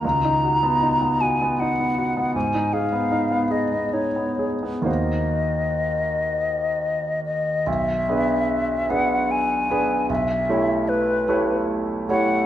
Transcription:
<<
  \new Staff \with { instrumentName = "Flute" } { \time 3/4 \key ees \minor \tempo 4 = 74 bes''4. aes''8 ges''4 | aes''8 f''4 ees''8 des''8 r8 | ees''2~ ees''8 ees''8 | \key b \minor e''4. fis''8 gis''4 |
e''4 b'4 r8 fis''8 | }
  \new Staff \with { instrumentName = "Grand piano" } { \time 3/4 \key ees \minor des,16 ees'16 ges'16 ces'16 ees'16 ces'16 ges'16 ces'16 ees'16 ces'16 ges'16 ces'16 | aes,16 ees'16 aes'16 ces'16 ees'16 ces'16 aes'16 ces'16 ees'16 ces'16 aes'16 ces'16 | <ees, bes ees' ges' c''>2. | \key b \minor b,,8 <b d' gis' b'>4 <b d' gis' b'>4 <b d' gis' b'>8 |
b,,8 <a e' g' cis''>4 <a e' g' cis''>4 <a e' g' cis''>8 | }
>>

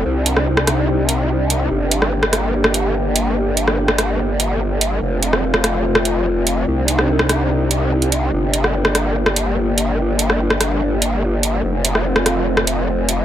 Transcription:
<<
  \new Staff \with { instrumentName = "Analog synth pad" } { \time 4/4 \key g \minor \tempo 4 = 145 << { g'1~ | g'1~ | g'1 | f'1 |
g'1~ | g'1~ | g'1 | f'1 | } \\ { <c c' d' ees'>1 | bes1~ | bes1 | <a c'>1 |
<c d' ees'>1 | <bes d'>1~ | <bes d'>1 | <a c'>1 | } >> }
  \new Staff \with { instrumentName = "Wobble bass" } { \clef bass \time 4/4 \key g \minor c,1 | g,,1~ | g,,1 | f,,1 |
c,1 | g,,1~ | g,,1 | f,,1 | }
  \new DrumStaff \with { instrumentName = "Drums" } \drummode { \time 4/4 r8 hh16 ss16 r16 ss16 <hh ss>8 r8 hh8 r8 hh8 | r8 hh16 ss16 r16 ss16 <hh ss>8 r16 ss16 hh8 r8 hh8 | r8 hh16 ss16 r16 ss16 <hh ss>8 r8 hh8 r8 hh8 | r8 hh16 ss16 r16 ss16 <hh ss>8 r16 ss16 hh8 r8 hh8 |
r8 hh16 ss16 r16 ss16 <hh ss>8 r8 hh8 r16 hh16 hh8 | r8 hh16 ss16 r16 ss16 <hh ss>8 r16 ss16 hh8 r8 hh8 | r8 hh16 ss16 r16 ss16 <hh ss>8 r8 hh8 r8 hh8 | r8 hh16 ss16 r16 ss16 <hh ss>8 r16 ss16 hh8 r8 hh8 | }
>>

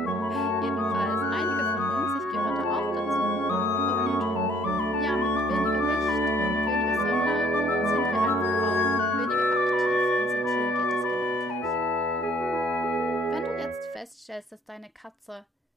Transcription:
<<
  \new Staff \with { instrumentName = "Flute" } { \time 4/4 \key fis \dorian \tempo 4 = 104 cis'''16 b''16 a''8 cis'''16 dis'''16 cis'''16 e'''16 fis'''4 dis'''8. r16 | cis'''16 b''16 a''16 b''16 cis'''4 dis'''4 cis'''16 b''16 a''16 b''16 | \key e \mixolydian d'''16 b''16 a''16 b''16 cis'''16 d'''16 cis'''16 e'''16 d'''8 b''4 a''8 | d'''16 cis'''16 b''8 d'''16 e'''16 d'''16 b''16 cis'''16 e'''16 gis'''4 fis'''8 |
e'''8 d'''16 b''16 cis'''8. r16 b''8 d'''16 cis'''16 b''8. gis''16 | a''4 gis''2 r4 | }
  \new Staff \with { instrumentName = "Oboe" } { \time 4/4 \key fis \dorian cis''1~ | cis''2.~ cis''8 r8 | \key e \mixolydian d''1~ | d''2 cis''2 |
d''2 d''4 d''4 | e''4 e''2~ e''8 r8 | }
  \new Staff \with { instrumentName = "Clarinet" } { \time 4/4 \key fis \dorian fis16 a16 cis'16 fis'16 cis'16 a16 fis16 a16 cis'16 fis'16 cis'16 a16 fis16 a16 cis'16 fis'16 | gis16 cis'16 eis'16 gis'16 eis'16 cis'16 gis16 cis'16 fis16 a16 cis'16 fis'16 cis'16 a16 fis16 a16 | \key e \mixolydian fis16 a16 d'16 fis'16 d'16 a16 fis16 a16 d'16 fis'16 d'16 a16 fis16 a16 d'16 fis'16 | gis16 b16 d'16 e'16 d'16 b16 gis16 b16 a16 cis'16 fis'16 a'16 fis'16 cis'16 a16 cis'16 |
fis'2 fis'4 fis'4 | e'4 gis'16 fis'16 e'8 gis'16 a'16 gis'8 cis''4 | }
  \new Staff \with { instrumentName = "French horn" } { \time 4/4 \key fis \dorian a2.~ a8 r8 | gis2 a2~ | \key e \mixolydian a1 | gis2 a2 |
b2 b4 b4 | b4 b2~ b8 r8 | }
  \new Staff \with { instrumentName = "Bassoon" } { \clef bass \time 4/4 \key fis \dorian fis,2.~ fis,8 r8 | eis,2 fis,2 | \key e \mixolydian d,1 | e,2 fis,2 |
b,1 | e,2.~ e,8 r8 | }
>>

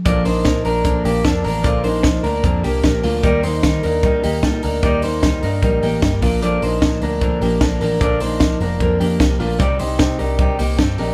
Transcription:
<<
  \new Staff \with { instrumentName = "Clean electric guitar" } { \time 4/4 \key bes \major \tempo 4 = 151 <f' d''>8 <ees' c''>4 <d' bes'>4 <bes g'>8 <d' a'>8 <d' bes'>8 | <f' d''>8 <ees' c''>4 <d' bes'>4 <bes g'>4 <a f'>8 | <g' d''>8 <ees' c''>4 <d' bes'>4 <bes g'>8 <ees' a'>8 <d' bes'>8 | <g' d''>8 <ees' c''>4 <d' bes'>4 <bes g'>4 <bes f'>8 |
<f' d''>8 <ees' c''>4 <d' bes'>4 <bes g'>8 <d' a'>8 <d' bes'>8 | <f' d''>8 <ees' c''>4 <d' bes'>4 <bes g'>4 <a f'>8 | <g' d''>8 <ees' c''>4 <d' bes'>4 <bes g'>8 <c' a'>8 <d' bes'>8 | }
  \new Staff \with { instrumentName = "Steel-string acoustic guitar" } { \time 4/4 \key bes \major <bes, d f bes d' bes'>8 <f bes d' bes'>8 <f bes d' bes'>8 <f bes d' bes'>8 <bes, d f bes d' bes'>8 <f bes d' bes'>8 <f bes d' bes'>8 <f bes d' bes'>8 | <bes, d f bes d' bes'>8 <f bes d' bes'>8 <f bes d' bes'>8 <f bes d' bes'>8 <bes, d f bes d' bes'>8 <f bes d' bes'>8 <f bes d' bes'>8 <f bes d' bes'>8 | <ees g bes ees' bes'>8 <bes ees' bes'>8 <g bes ees' bes'>8 <bes ees' bes'>8 <ees g bes ees' bes'>8 <bes ees' bes'>8 <g bes ees' bes'>8 <bes ees' bes'>8 | <ees g bes ees' bes'>8 <bes ees' bes'>8 <g bes ees' bes'>8 <bes ees' bes'>8 <ees g bes ees' bes'>8 <bes ees' bes'>8 <g bes ees' bes'>8 <f bes d' bes'>8 |
<bes, d f bes d' bes'>8 <f bes d' bes'>8 <f bes d' bes'>8 <f bes d' bes'>8 <bes, d f bes d' bes'>8 <f bes d' bes'>8 <f bes d' bes'>8 <f bes d' bes'>8 | <bes, d f bes d' bes'>8 <f bes d' bes'>8 <f bes d' bes'>8 <f bes d' bes'>8 <bes, d f bes d' bes'>8 <f bes d' bes'>8 <f bes d' bes'>8 <f bes d' bes'>8 | <c g c' ees' g'>8 <c' ees' g'>8 <g c' ees' g'>8 <c' ees' g'>8 <c g c' ees' g'>8 <c' ees' g'>8 <g c' ees' g'>8 <c' ees' g'>8 | }
  \new Staff \with { instrumentName = "Picked electric bass" } { \clef bass \time 4/4 \key bes \major bes,,8 bes,,8 bes,8 bes,,8. r16 bes,,8 f,8 a,,8 | bes,,4. d,8 f,8 c,8 bes,,8 d,8 | ees,8 ees,8 ees8 ees,8. r16 ees,8 bes,8 d,8 | ees,4. g,8 bes,,8 a,,8 g,,8 bes,,8~ |
bes,,8 bes,,8 bes,8 d,8. r16 bes,,8 bes,,8 a,,8 | bes,,4. f,,8 f,8 f,8 c,8 bes,,8 | c,8 c,8 c8 c,8. r16 c,8 g,8 bes,,8 | }
  \new DrumStaff \with { instrumentName = "Drums" } \drummode { \time 4/4 <hh bd>8 hho8 <hh bd sn>8 hho8 <hh bd>8 hho8 <hh bd sn>8 hho8 | <hh bd>8 hho8 <hh bd sn>8 hho8 <hh bd>8 hho8 <hh bd sn>8 hho8 | <hh bd>8 hho8 <hh bd sn>8 hho8 <hh bd>8 hho8 <hh bd sn>8 hho8 | <hh bd>8 hho8 <hh bd sn>8 hho8 <hh bd>8 hho8 <hh bd sn>8 <hho bd>8 |
hh8 hho8 <hh bd sn>8 hho8 <hh bd>8 hho8 <hh bd sn>8 hho8 | <hh bd>8 hho8 <hh bd sn>8 hho8 <hh bd>8 hho8 <hh bd sn>8 hho8 | <hh bd>8 hho8 <hh bd sn>8 hho8 <hh bd>8 hho8 <hh bd sn>8 hho8 | }
>>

